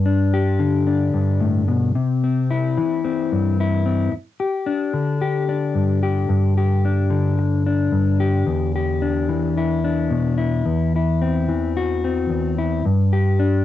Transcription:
Already playing: G2
0.06 D4
0.34 G4
0.59 D3
0.87 D4
1.14 G2
1.41 A2
1.68 B2
1.95 C3
2.24 C4
2.51 E4
2.78 E3
3.05 C4
3.32 G2
3.60 E4
3.86 C4
4.12 muted clean electric guitar stroke
4.40 G4
4.66 D4
4.93 D3
5.21 G4
5.49 D4
5.75 G2
6.03 G4
6.29 G2
6.57 G4
6.85 D4
7.10 D3
7.39 muted clean electric guitar stroke
7.67 D4
7.92 G2
8.20 G4
8.47 E2
8.76 G4
9.02 D4
9.29 E3
9.58 E4
9.84 D4
10.10 B2
10.38 E4
10.65 E2
10.96 E4
11.22 C4
11.49 E3
11.77 F#4
12.04 C4
12.30 E2
12.58 E4
12.85 G2
13.13 G4
13.39 D4

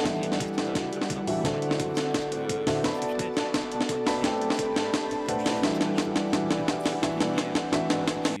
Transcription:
0.04 E3 G3 D4 E4 D5 E5 F#5, kick, snare, closed hi-hat
0.23 B4, closed hi-hat
0.32 snare
0.40 G4, kick, closed hi-hat
0.58 snare, closed hi-hat
0.75 F#4, kick, snare, closed hi-hat
0.93 G4, closed hi-hat
1.01 snare
1.10 kick, closed hi-hat
1.27 E3 D4 F#4 G4 B4 E5, open hi-hat
1.44 D3 C4 D4 F#4 A4 C5 E5, kick, snare, closed hi-hat
1.62 closed hi-hat
1.71 snare
1.80 F#4, kick, closed hi-hat
1.97 A4, snare, closed hi-hat
2.14 kick, snare, closed hi-hat
2.32 C5, closed hi-hat
2.49 A4, kick, closed hi-hat
2.66 D3 D4 F#4 C5 E5, snare, open hi-hat
2.83 B3 F#4 A4 D5 A5 B5, kick, snare, closed hi-hat
3.02 B4, closed hi-hat
3.19 kick, closed hi-hat
3.37 D5, snare, closed hi-hat
3.54 kick, snare, closed hi-hat
3.72 closed hi-hat
3.81 snare
3.89 A4, kick, closed hi-hat
4.06 B3 F#4 A4 D5 B5, snare, open hi-hat
4.23 A3 C4 G4 A4 B4 D5 G5 A5 B5, kick, snare, closed hi-hat
4.41 B4, closed hi-hat
4.50 snare
4.59 A4, kick, closed hi-hat
4.76 snare, closed hi-hat
4.94 kick, snare, closed hi-hat
5.11 D4, closed hi-hat
5.28 A3 A4 B4 C5 D5 F#5, kick, closed hi-hat
5.46 E4, snare, open hi-hat
5.62 E3 G3 D4 E4 F#4 D5 E5 F#5, kick, snare, closed hi-hat
5.81 B4, snare, closed hi-hat
5.98 G4, kick, snare, closed hi-hat
6.16 snare, closed hi-hat
6.32 E3 G3 D4 F#4 E5 F#5, kick, snare, closed hi-hat
6.51 B4, snare, closed hi-hat
6.68 G4, kick, snare, closed hi-hat
6.86 snare, open hi-hat
7.02 E3 C4 D4 F#4 E5, kick, snare, closed hi-hat
7.20 B4, snare, closed hi-hat
7.38 kick, snare, closed hi-hat
7.55 snare, closed hi-hat
7.72 E3 D4 F#4 E5, kick, snare, closed hi-hat
7.90 B4, snare, closed hi-hat
8.08 F#4, kick, snare, closed hi-hat
8.25 snare, open hi-hat

